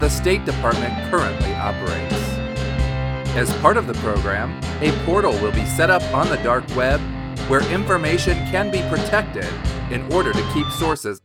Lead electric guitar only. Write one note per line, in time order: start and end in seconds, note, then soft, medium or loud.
0.77 0.97 G5 loud
0.98 1.19 D5 medium
1.22 1.43 C5 medium
1.45 1.66 G5 medium
1.67 1.88 D5 medium
1.90 2.11 C5 medium
2.14 3.46 C5 medium
4.90 5.10 A4 medium
5.13 5.33 C5 medium
5.37 5.56 D5 medium
5.60 5.79 F5 medium
5.81 6.46 D#5 medium
7.63 7.84 A4 medium
7.87 8.07 C5 medium
8.10 8.30 D5 medium
8.32 8.52 F5 medium
8.56 9.20 D#5 medium
10.14 10.57 C6 loud
10.60 10.81 D6 medium
10.84 10.96 A5 medium